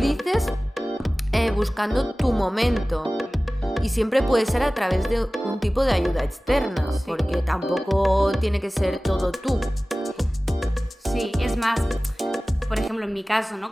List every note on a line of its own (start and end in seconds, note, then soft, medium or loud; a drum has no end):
0.00 0.13 G1 loud
0.00 0.11 A#3 medium
0.00 0.11 D4 medium
0.00 0.11 F4 medium
0.00 0.11 G4 loud
0.19 cross-stick loud
0.33 0.67 G1 medium
0.33 0.54 A#3 medium
0.33 0.54 D4 medium
0.33 0.54 F4 medium
0.33 0.54 G4 medium
0.33 kick loud
0.48 cross-stick medium
0.76 0.97 A#3 medium
0.76 0.97 D4 medium
0.76 0.97 F4 medium
0.76 0.97 G4 medium
0.76 cross-stick loud
1.05 1.38 G1 loud
1.05 kick medium
1.33 1.54 A#3 medium
1.33 1.54 D4 medium
1.33 1.54 F4 medium
1.33 1.54 G4 medium
1.33 kick medium
1.48 1.70 A1 medium
1.48 cross-stick medium
1.62 cross-stick medium
1.90 2.02 G1 medium
1.90 2.11 A#3 medium
1.90 2.11 D4 medium
1.90 2.11 F4 medium
1.90 2.11 G4 medium
2.19 2.42 G1 loud
2.19 2.40 A#3 medium
2.19 2.40 D4 medium
2.19 2.40 F4 medium
2.19 2.40 G4 loud
2.19 kick loud
2.62 2.96 G1 medium
2.62 2.83 A#3 medium
2.62 2.83 D4 medium
2.62 2.83 F4 medium
2.62 2.83 G4 medium
2.62 kick medium
2.76 cross-stick medium
3.05 3.25 A#3 medium
3.05 3.25 D4 medium
3.05 3.26 F4 medium
3.05 3.26 G4 medium
3.20 cross-stick medium
3.34 3.67 G1 loud
3.34 kick medium
3.48 cross-stick medium
3.62 3.82 A#3 medium
3.62 3.83 D4 medium
3.62 3.83 F4 medium
3.62 3.83 G4 medium
3.76 3.99 A1 medium
3.76 kick medium
3.76 cross-stick medium
4.19 4.30 G1 medium
4.19 4.40 A#3 medium
4.19 4.40 D4 medium
4.19 4.40 F4 medium
4.19 4.40 G4 medium
4.48 4.70 F1 loud
4.48 4.68 C4 medium
4.48 4.68 D#4 medium
4.48 4.68 F4 medium
4.48 4.68 A4 loud
4.48 kick loud
4.76 cross-stick loud
4.91 5.24 F1 medium
4.91 5.11 C4 medium
4.91 5.11 D#4 medium
4.91 5.11 F4 medium
4.91 5.11 A4 medium
4.91 kick loud
5.05 cross-stick medium
5.34 5.54 C4 medium
5.34 5.54 D#4 medium
5.34 5.54 F4 medium
5.34 5.54 A4 medium
5.34 cross-stick loud
5.62 5.96 F1 loud
5.62 kick medium
5.91 6.11 C4 medium
5.91 6.11 D#4 medium
5.91 6.11 F4 medium
5.91 6.11 A4 medium
5.91 kick medium
6.05 6.27 G1 medium
6.05 cross-stick medium
6.19 cross-stick medium
6.48 6.59 F1 medium
6.48 6.68 C4 medium
6.48 6.68 D#4 medium
6.48 6.68 F4 medium
6.48 6.68 A4 medium
6.76 6.99 C2 loud
6.76 6.97 C4 medium
6.76 6.97 D4 medium
6.76 6.97 D#4 medium
6.76 6.97 G4 loud
6.76 kick loud
7.19 7.53 C2 medium
7.19 7.40 C4 medium
7.19 7.40 D4 medium
7.19 7.40 D#4 medium
7.19 7.40 G4 medium
7.19 kick medium
7.34 cross-stick medium
7.62 7.82 C4 medium
7.62 7.82 D4 medium
7.62 7.83 D#4 medium
7.62 7.83 G4 medium
7.77 cross-stick medium
7.91 8.24 C2 loud
7.91 kick medium
8.05 cross-stick medium
8.19 8.40 C4 medium
8.19 8.40 D4 medium
8.19 8.40 D#4 medium
8.19 8.40 G4 medium
8.34 8.56 D2 medium
8.34 kick medium
8.34 cross-stick medium
8.77 8.88 C2 medium
8.77 8.97 C4 medium
8.77 8.97 D4 medium
8.77 8.97 D#4 medium
8.77 8.97 G4 medium
8.77 kick loud
9.05 9.27 G1 loud
9.05 9.25 A#3 medium
9.05 9.25 D4 medium
9.05 9.26 F4 medium
9.05 9.26 G4 loud
9.05 kick loud
9.05 shaker medium
9.19 shaker soft
9.34 cross-stick loud
9.34 closed hi-hat medium
9.34 shaker medium
9.48 9.81 G1 medium
9.48 9.68 A#3 medium
9.48 9.68 D4 medium
9.48 9.68 F4 medium
9.48 9.68 G4 medium
9.48 kick medium
9.48 shaker medium
9.62 cross-stick medium
9.62 shaker medium
9.77 shaker soft
9.91 10.11 A#3 medium
9.91 10.11 D4 medium
9.91 10.11 F4 medium
9.91 10.11 G4 medium
9.91 cross-stick loud
9.91 closed hi-hat medium
9.91 shaker medium
10.05 shaker medium
10.19 10.53 G1 loud
10.19 kick medium
10.19 shaker medium
10.34 shaker soft
10.48 10.68 A#3 medium
10.48 10.68 D4 medium
10.48 10.68 F4 medium
10.48 10.68 G4 medium
10.48 kick medium
10.48 closed hi-hat medium
10.48 shaker medium
10.62 10.85 A1 medium
10.62 cross-stick medium
10.62 shaker medium
10.77 cross-stick medium
10.77 shaker medium
10.91 shaker medium
11.05 11.16 G1 medium
11.05 11.25 A#3 medium
11.05 11.25 D4 medium
11.05 11.25 F4 medium
11.05 11.25 G4 medium
11.05 closed hi-hat medium
11.05 shaker soft
11.20 shaker medium
11.34 11.56 G1 loud
11.34 11.54 A#3 medium
11.34 11.54 D4 medium
11.34 11.54 F4 medium
11.34 11.54 G4 loud
11.34 kick loud
11.34 shaker medium
11.48 shaker soft
11.62 closed hi-hat medium
11.62 shaker medium
11.76 12.10 G1 medium
11.76 11.97 A#3 medium
11.76 11.97 D4 medium
11.76 11.97 F4 medium
11.76 11.97 G4 medium
11.76 kick loud
11.76 shaker medium
11.91 cross-stick medium
11.91 shaker medium
12.05 shaker soft
12.19 12.40 A#3 medium
12.19 12.40 D4 medium
12.19 12.40 F4 medium
12.19 12.40 G4 medium
12.19 closed hi-hat medium
12.19 shaker medium
12.34 cross-stick medium
12.34 shaker medium
12.48 12.81 G1 loud
12.48 kick medium
12.48 shaker medium
12.62 cross-stick medium
12.62 shaker soft
12.76 12.88 A#3 medium
12.76 12.88 D4 medium
12.76 12.88 F4 medium
12.76 12.88 G4 medium
12.76 closed hi-hat medium
12.76 shaker medium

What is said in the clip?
dices, eh, buscando tu momento. Mm. Y siempre puede ser a través de un tipo de ayuda externa, Sí. porque tampoco tiene que ser todo tú. Sí, es más, por ejemplo, en mi caso, ¿no?